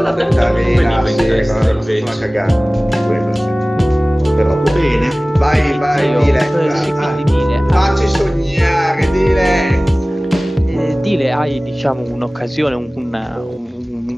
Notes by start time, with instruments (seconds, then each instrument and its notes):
Already playing: tine electric piano E3 E4 F#4 G4 B4, flugelhorn D5
0.16 flugelhorn C5
0.29 sub bass A1, tine electric piano A2 A3 C#4 F4, kick, closed hi-hat
0.34 tine electric piano G4 C5
0.72 tine electric piano A2 A3 C#4 F4, kick
0.77 tine electric piano G4 C5, closed hi-hat
1.18 sub bass F1, cross-stick, closed hi-hat
1.62 kick, closed hi-hat
2.07 closed hi-hat
2.46 tine electric piano A2 A3 C#4 F5, kick, closed hi-hat
2.51 tine electric piano G3 C5
2.75 sub bass D#1
2.92 flugelhorn F4, cross-stick, closed hi-hat
3.36 flugelhorn F#4, closed hi-hat
3.77 sub bass D2, tine electric piano D3 D4 E4, kick, closed hi-hat
3.81 tine electric piano F#4 B4
4.20 tine electric piano D3 D4 E4
4.25 tine electric piano F#4 A4, flugelhorn A4, closed hi-hat
4.66 sub bass A1, flugelhorn B4, cross-stick, closed hi-hat
5.11 flugelhorn A4, closed hi-hat
5.35 kick
5.54 flugelhorn F#4, kick, closed hi-hat
5.94 tine electric piano D3 D4 E4, closed hi-hat
5.98 tine electric piano F#4 D5, flugelhorn A4
6.22 sub bass D2, kick
6.40 cross-stick, closed hi-hat
6.84 flugelhorn A4, closed hi-hat
7.24 sub bass C#2, tine electric piano C#3 C#4 E4, kick, closed hi-hat
7.29 tine electric piano G4 B4, flugelhorn B4
7.68 tine electric piano C#3 C#4 E4, kick
7.72 tine electric piano G4 C#5, flugelhorn G4, closed hi-hat
8.14 sub bass G1, cross-stick, closed hi-hat
8.58 flugelhorn A4, kick, closed hi-hat
8.98 sub bass F#1, tine electric piano F#3 C#4 E4, kick
9.02 tine electric piano G4 A#4, flugelhorn A#4, closed hi-hat
9.27 kick
9.42 tine electric piano F#3 C#4 E4, closed hi-hat
9.46 tine electric piano G4 A#4
9.70 sub bass F#1, kick
9.87 kick, closed hi-hat
10.31 snare, closed hi-hat
10.57 kick
10.72 tine electric piano B2 B3 D4
10.76 tine electric piano A4 C#5
13.36 tine electric piano F#4 B4